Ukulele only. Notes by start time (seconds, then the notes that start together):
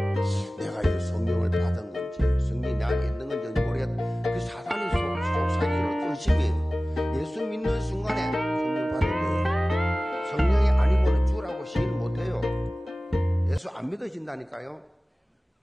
Already playing: D#4 A#4 C5
0.14 D#4 G4 A#4 C5
0.58 D#4 A#4 C5
0.84 F4 A4 C5 D#5
1.27 F4 A4 D#5
1.52 F4 A4 C5 D#5
1.94 F4 A4 D#5
2.21 F4 A4 C5 D#5
2.63 F4 A4 D#5
2.88 F4 A4 C5 D#5
3.30 F4 A4 D#5
3.55 F4 A#4 D5 F5
3.98 F4 A#4 F5
4.24 F4 A#4 D5 F5
4.66 F4 F5
4.91 F4 A#4 D5 F5
5.34 F4 A#4 F5
5.60 F4 A#4 D5 F5
6.02 F4 A#4 F5
6.28 D#4 G4 A#4 D#5
6.71 D#4 A#4 D#5
6.96 D#4 G4 A#4 D#5
7.39 D#4 A#4 D#5
7.64 D#4 G4 A#4 D#5
8.07 D#4 D#5
8.32 D#4 G4 A#4 D#5
8.76 D#4 A#4 D#5
9.01 D#4 F4 A4 C5
9.45 D#4 F4 C5
9.70 D#4 F4 A4 C5
10.12 D#4 F4 C5
10.37 D#4 F4 A4 C5
10.80 D#4 F4 C5
11.05 D#4 F4 A4 C5
11.48 D#4 F4 C5
11.74 D4 F4 A#4 C5
12.17 D4 F4 C5
12.42 D4 F4 A#4 C5
12.86 D4 F4 C5
13.13 D4 F4 A#4 C5